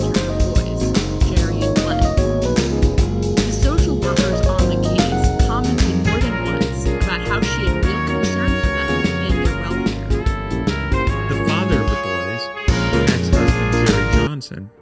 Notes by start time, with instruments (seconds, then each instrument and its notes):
Already playing: french horn section F#3 G#3 C4 D#4, tonewheel organ G#3 D#4 F#4 C5, tine electric piano A#3 C4 F#4
0.01 tine electric piano G#4, closed hi-hat
0.15 fingered electric bass F#1, tine electric piano C5, snare, clap, closed hi-hat, tambourine
0.30 tine electric piano D#5
0.39 kick, closed hi-hat, tambourine
0.55 fingered electric bass A#1, kick, closed hi-hat, tambourine
0.80 fingered electric bass G#1, tine electric piano A#3 C4 F#4, closed hi-hat, tambourine
0.95 fingered electric bass F#1, snare, clap, closed hi-hat, tambourine
1.20 fingered electric bass F1, kick, closed hi-hat, tambourine
1.36 fingered electric bass G#1, french horn section F3 A#3 C#4, tonewheel organ A#3 D#4 F4 C#5, tine electric piano A#3 D#4 F4, kick, closed hi-hat, tambourine
1.61 tine electric piano C#5, closed hi-hat, tambourine
1.77 fingered electric bass F1, tine electric piano D#5, snare, clap, closed hi-hat, tambourine
1.91 tine electric piano F5
2.02 tine electric piano D#5, kick, snare, closed hi-hat, tambourine
2.17 fingered electric bass G#1, french horn section B2 F#3 G#3, tonewheel organ G#3 D#4 F#4 G#4, tine electric piano A#3 B3 F#4 C#5, kick, closed hi-hat, tambourine
2.42 fingered electric bass B1, tine electric piano B4, snare, closed hi-hat, tambourine
2.57 fingered electric bass C#2, tonewheel organ F3 C#4 D#4 B4, french horn section F3 B3 C#4, tine electric piano B3 D#4 F4 A#4, snare, clap, closed hi-hat, tambourine
2.72 tine electric piano G#4
2.82 fingered electric bass F1, kick, closed hi-hat, tambourine
2.97 fingered electric bass F#1, tonewheel organ F#3 A#3 F4 F#4, french horn section F#3 G#3 A#3 G#4, tine electric piano G#3 A#3 F4, kick, closed hi-hat, tambourine
3.03 tonewheel organ G#4
3.22 closed hi-hat, tambourine
3.38 fingered electric bass G#1, snare, clap, closed hi-hat, tambourine
3.62 kick, snare, closed hi-hat, tambourine
3.78 fingered electric bass C#2, tine electric piano G#3 A#3 F4, kick, closed hi-hat, tambourine
4.02 fingered electric bass C2, tine electric piano C5, closed hi-hat, tambourine
4.17 fingered electric bass A#1, tine electric piano C#5, snare, clap, closed hi-hat, tambourine
4.33 tine electric piano D#5
4.43 fingered electric bass G1, tine electric piano C#5, kick, closed hi-hat, tambourine
4.58 fingered electric bass G#1, tine electric piano F#3 A#3 C4 F4 C5, tonewheel organ F#3 C4 D#4 A#4, french horn section C4, kick, closed hi-hat, tambourine
4.83 tine electric piano D#5, closed hi-hat, tambourine
4.99 fingered electric bass F1, tine electric piano F5, snare, clap, closed hi-hat, tambourine
5.12 tine electric piano F#5
5.24 kick, closed hi-hat, tambourine
5.39 fingered electric bass G#1, kick, closed hi-hat, tambourine
5.64 fingered electric bass D#2, snare, closed hi-hat, tambourine
5.79 fingered electric bass F2, kick, snare, clap, tambourine
6.04 fingered electric bass A1, horn section G#4, mid tom, tambourine
6.13 floor tom
6.20 fingered electric bass A#1, tine electric piano A#2, tonewheel organ G#3 C#4 F4 G#4, french horn section G#3 A#3 C#4 F4, horn section C#4 F4 A#4, kick, closed hi-hat
6.26 tonewheel organ A#4
6.45 tine electric piano C#4 F4 G#4 A#4, closed hi-hat
6.53 tine electric piano C#4 F4 G#4 A#4
6.61 fingered electric bass C2, snare, closed hi-hat
6.85 tine electric piano C#4 F4 G#4 A#4, horn section D4 F4 G#4, kick, snare, closed hi-hat
7.01 fingered electric bass A#1, tine electric piano A#2, tonewheel organ G#3 D4 F4 A#4, french horn section D4 F4, kick, closed hi-hat
7.25 fingered electric bass G#1, tine electric piano D4 F4 G#4 A#4, closed hi-hat
7.42 fingered electric bass C2, horn section D4 F4 A#4, snare, closed hi-hat
7.66 fingered electric bass D2, tine electric piano D4 F4 G#4 C5, kick, closed hi-hat
7.75 tine electric piano D4 F4 G#4 C5
7.82 fingered electric bass D#2, tine electric piano D#3, tonewheel organ F#3 C#4 D#4 G#4, french horn section F#3 C#4 D#4, horn section F#4 A#4 C#5, kick, closed hi-hat
7.87 tonewheel organ A#4
8.07 tine electric piano C#4 D#4 F#4 A#4, horn section F#4 A#4 C#5, closed hi-hat
8.15 tine electric piano C#4 D#4 F#4 A#4
8.23 fingered electric bass F#2, snare, closed hi-hat
8.48 tine electric piano C#4 D#4 F#4 C#5, kick, closed hi-hat
8.63 fingered electric bass C#2, tine electric piano C#3, french horn section G#3 B3 F5, tonewheel organ G#3 B3 C#4 F#4, kick, closed hi-hat
8.69 tonewheel organ G#4
8.88 fingered electric bass D#2, tine electric piano B3 C#4 F4 G#4, snare, closed hi-hat
9.04 fingered electric bass F2, snare, closed hi-hat
9.29 fingered electric bass F1, tine electric piano B3 C#4 F4 B4, horn section G#4, kick, closed hi-hat
9.37 tine electric piano B3 C#4 F4 G#4
9.45 fingered electric bass F#1, tonewheel organ F#3 A#3 C#4 F4, french horn section F#3 A#3, horn section C#4 F4 A#4, kick, closed hi-hat
9.70 tine electric piano A#3 C#4 F4 F#4, closed hi-hat
9.78 tine electric piano A#3 C#4 F4 F#4
9.86 fingered electric bass G#1, snare, closed hi-hat
10.10 tine electric piano A#3 C#4 F4 G#4, horn section C#4 E4 A4, kick, snare, closed hi-hat
10.25 fingered electric bass G1, tine electric piano G2, tonewheel organ E3 A#3 C#4 G4, french horn section G3 E4, kick, closed hi-hat
10.50 fingered electric bass A#1, tine electric piano A#3 C#4 E4 G4, closed hi-hat
10.67 fingered electric bass C#2, horn section A#4, snare, closed hi-hat
10.91 fingered electric bass G1, tine electric piano A#3 C#4 E4 G4, horn section C5, kick, closed hi-hat
10.99 tine electric piano A#3 C#4 E4 G4
11.06 fingered electric bass G#1, tine electric piano G#2, tonewheel organ D#3 G#3 C#4 G#4, french horn section F3 G#3 F4, horn section F4 G#4 C#5, kick, closed hi-hat
11.12 tonewheel organ F3
11.32 tine electric piano G#3 C#4 F4 G#4, horn section F4 G#4 C#5, closed hi-hat
11.39 tine electric piano G#3 C#4 F4 A#4
11.47 fingered electric bass G#2, snare, closed hi-hat
11.72 tine electric piano G#3 C#4 F4 A#4, kick, snare, closed hi-hat
11.88 kick, crash
12.54 horn section G#4
12.68 fingered electric bass A#1, tine electric piano A#2, tonewheel organ F3 G#3 A#3 C#4 G#4, horn section C#4 F4 A#4, kick, crash, tambourine
12.92 fingered electric bass C#2, tine electric piano A#3 C#4 F4 G#4 A#4, closed hi-hat, tambourine
13.08 fingered electric bass F2, snare, clap, closed hi-hat, tambourine
13.32 tine electric piano A#3 C#4 F4 G#4 C#5, horn section D4 F4 G#4, kick, closed hi-hat, tambourine
13.41 tine electric piano A#3 C#4 F4 G#4 A#4
13.48 fingered electric bass A#1, tine electric piano A#2, tonewheel organ F3 G#3 A#3 D4 G#4, kick, closed hi-hat, tambourine
13.72 tine electric piano A#3 D4 F4 G#4 A#4, closed hi-hat, tambourine
13.87 fingered electric bass G#1, horn section D4 F4 A#4, snare, clap, closed hi-hat, tambourine
14.13 fingered electric bass D2, tine electric piano A#3 D4 F4 G#4 A#4, kick, closed hi-hat, tambourine